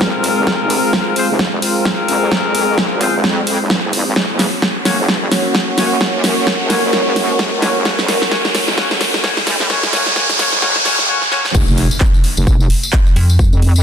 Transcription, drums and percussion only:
0.01 kick loud
0.01 snare medium
0.24 open hi-hat loud
0.47 kick loud
0.47 snare medium
0.70 open hi-hat loud
0.93 kick loud
0.93 snare medium
1.16 open hi-hat loud
1.39 kick loud
1.39 snare medium
1.62 open hi-hat loud
1.85 kick loud
1.85 snare medium
2.08 open hi-hat loud
2.32 kick loud
2.32 snare medium
2.55 open hi-hat loud
2.78 kick loud
2.78 snare medium
3.01 kick medium
3.01 open hi-hat loud
3.24 kick loud
3.24 snare medium
3.47 open hi-hat loud
3.70 kick loud
3.70 snare medium
3.93 open hi-hat loud
4.16 kick loud
4.16 snare medium
4.39 snare medium
4.39 open hi-hat loud
4.62 kick loud
4.62 snare medium
4.85 snare medium
4.85 open hi-hat loud
5.08 kick loud
5.08 snare medium
5.32 snare medium
5.32 open hi-hat loud
5.55 kick loud
5.55 snare medium
5.78 snare medium
5.78 open hi-hat loud
6.01 kick loud
6.01 snare medium
6.24 snare medium
6.24 open hi-hat loud
6.47 kick loud
6.47 snare medium
6.70 kick medium
6.70 snare medium
6.70 open hi-hat loud
6.93 kick loud
6.93 snare medium
7.16 snare medium
7.16 open hi-hat loud
7.39 kick loud
7.39 snare medium
7.62 snare medium
7.62 open hi-hat loud
7.85 kick loud
7.85 snare medium
7.99 snare medium
8.08 snare medium
8.08 open hi-hat loud
8.22 snare medium
8.31 kick loud
8.31 snare medium
8.45 snare medium
8.55 snare loud
8.55 open hi-hat loud
8.68 snare medium
8.78 kick loud
8.78 snare loud
8.91 snare medium
9.01 snare loud
9.01 open hi-hat loud
9.14 snare loud
9.24 kick loud
9.24 snare loud
9.37 snare medium
9.47 snare loud
9.47 open hi-hat loud
9.60 snare medium
9.70 kick loud
9.70 snare loud
9.83 snare medium
9.93 snare loud
9.93 open hi-hat loud
10.06 snare medium
10.16 kick loud
10.16 snare loud
10.29 snare medium
10.29 open hi-hat medium
10.39 kick medium
10.39 snare loud
10.39 open hi-hat loud
10.53 snare medium
10.62 kick loud
10.62 snare loud
10.76 snare medium
10.85 snare loud
10.85 open hi-hat loud
10.99 snare loud
11.22 snare medium
11.32 snare medium
11.45 snare medium
11.55 kick loud
11.55 crash loud
11.55 tambourine medium
11.68 tambourine soft
11.78 open hi-hat loud
11.91 tambourine medium
12.00 kick loud
12.00 clap loud
12.00 tambourine medium
12.14 tambourine soft
12.24 open hi-hat loud
12.37 tambourine medium
12.47 kick loud
12.47 tambourine medium
12.60 tambourine soft
12.70 open hi-hat loud
12.83 tambourine medium
12.93 kick loud
12.93 clap loud
13.07 tambourine soft
13.16 open hi-hat loud
13.30 tambourine medium
13.39 kick loud
13.39 tambourine medium
13.53 tambourine soft
13.62 open hi-hat loud
13.76 tambourine medium

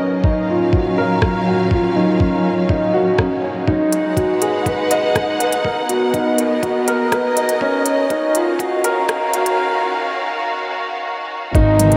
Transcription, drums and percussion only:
0.24 kick loud
0.73 kick medium
1.22 kick loud
1.22 cross-stick medium
1.71 kick medium
2.20 kick loud
2.69 kick loud
3.18 kick loud
3.18 cross-stick medium
3.68 kick loud
3.92 closed hi-hat medium
4.17 kick loud
4.17 closed hi-hat soft
4.42 closed hi-hat medium
4.66 kick medium
4.66 closed hi-hat soft
4.91 closed hi-hat medium
5.15 kick loud
5.15 cross-stick medium
5.15 closed hi-hat soft
5.40 closed hi-hat medium
5.52 closed hi-hat soft
5.65 kick medium
5.89 closed hi-hat medium
6.14 kick loud
6.14 closed hi-hat soft
6.38 closed hi-hat medium
6.63 kick medium
6.63 closed hi-hat soft
6.88 closed hi-hat medium
7.12 kick loud
7.12 cross-stick medium
7.12 closed hi-hat soft
7.37 closed hi-hat medium
7.49 closed hi-hat soft
7.61 kick medium
7.86 closed hi-hat medium
8.10 kick medium
8.10 closed hi-hat soft
8.35 closed hi-hat medium
8.59 kick medium
8.59 closed hi-hat soft
8.84 closed hi-hat medium
9.09 kick loud
9.09 cross-stick medium
9.09 closed hi-hat soft
9.33 closed hi-hat medium
9.46 closed hi-hat soft
11.55 kick loud
11.55 closed hi-hat soft
11.79 closed hi-hat medium
11.79 mid tom medium
11.92 closed hi-hat soft

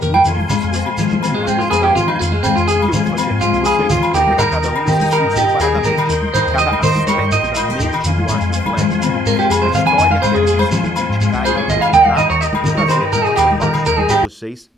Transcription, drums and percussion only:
0.02 low conga medium
0.02 shekere medium
0.14 high conga medium
0.14 low agogo medium
0.25 low conga medium
0.25 shekere medium
0.39 high conga medium
0.49 low conga medium
0.49 low agogo medium
0.49 shekere loud
0.62 shekere soft
0.74 shekere medium
0.86 low agogo medium
0.98 low conga medium
0.98 shekere medium
1.11 high conga medium
1.11 shekere soft
1.23 low agogo medium
1.23 shekere medium
1.47 shekere medium
1.60 shekere soft
1.71 low agogo medium
1.71 shekere medium
1.96 low conga medium
1.96 shekere medium
2.08 low agogo medium
2.20 low conga medium
2.20 shekere medium
2.32 high conga medium
2.44 low conga medium
2.44 low agogo medium
2.44 shekere loud
2.57 shekere soft
2.68 shekere medium
2.82 high conga medium
2.82 low agogo medium
2.93 low conga medium
2.93 shekere loud
3.06 high conga medium
3.06 shekere soft
3.17 low agogo medium
3.17 shekere medium
3.41 shekere medium
3.54 shekere soft
3.65 low agogo medium
3.65 shekere medium
3.79 high conga medium
3.90 low conga medium
3.90 shekere loud
4.03 low agogo medium
4.03 shekere soft
4.15 low conga medium
4.15 shekere medium
4.27 high conga medium
4.39 low conga medium
4.39 low agogo medium
4.39 shekere loud
4.52 shekere soft
4.63 shekere medium
4.76 low agogo medium
4.87 low conga medium
4.87 shekere medium
4.99 high conga medium
4.99 shekere soft
5.11 low agogo medium
5.11 shekere medium
5.36 shekere loud
5.48 shekere soft
5.60 low agogo medium
5.60 shekere medium
5.74 high conga medium
5.84 low conga medium
5.84 shekere medium
5.97 low agogo medium
5.97 shekere soft
6.10 low conga medium
6.10 shekere medium
6.22 high conga medium
6.35 low conga medium
6.35 low agogo medium
6.35 shekere loud
6.47 shekere soft
6.58 shekere medium
6.72 high conga medium
6.72 low agogo medium
6.83 low conga medium
6.83 shekere loud
6.95 high conga medium
6.95 shekere soft
7.07 high conga medium
7.07 low agogo medium
7.07 shekere medium
7.32 shekere loud
7.44 shekere soft
7.55 low agogo medium
7.55 shekere medium
7.69 high conga medium
7.80 low conga medium
7.80 shekere loud
7.92 low agogo medium
7.92 shekere soft
8.04 low conga medium
8.04 shekere loud
8.18 high conga medium
8.28 low conga medium
8.28 low agogo medium
8.28 shekere loud
8.41 shekere soft
8.53 shekere medium
8.66 high conga medium
8.66 low agogo medium
8.78 low conga medium
8.78 shekere loud
8.91 high conga medium
8.91 shekere soft
9.02 low agogo medium
9.02 shekere medium
9.26 shekere loud
9.39 shekere soft
9.51 low agogo medium
9.51 shekere medium
9.63 high conga medium
9.74 low conga medium
9.74 shekere medium
9.87 low agogo medium
9.87 shekere soft
9.99 low conga medium
9.99 shekere medium
10.10 high conga medium
10.22 low conga medium
10.22 low agogo medium
10.22 shekere loud
10.35 shekere soft
10.47 shekere medium
10.59 high conga medium
10.59 low agogo medium
10.71 low conga medium
10.71 shekere medium
10.83 high conga medium
10.83 shekere soft
10.96 low agogo medium
10.96 shekere medium
11.21 shekere medium
11.33 shekere soft
11.45 low agogo medium
11.45 shekere medium
11.57 high conga medium
11.68 low conga medium
11.68 shekere medium
11.82 low agogo medium
11.82 shekere soft
11.93 low conga medium
11.93 shekere medium
12.05 high conga medium
12.16 low conga medium
12.16 low agogo medium
12.16 shekere medium
12.30 shekere soft
12.42 shekere medium
12.53 high conga medium
12.53 low agogo medium
12.64 low conga medium
12.64 shekere medium
12.77 high conga medium
12.77 shekere soft
12.90 low agogo medium
12.90 shekere medium
13.13 shekere medium
13.25 shekere soft
13.37 low agogo medium
13.37 shekere medium
13.51 high conga medium
13.61 low conga medium
13.61 shekere medium
13.74 low agogo medium
13.74 shekere soft
13.85 low conga medium
13.85 shekere medium
13.97 high conga medium
14.09 low agogo medium
14.09 shekere loud

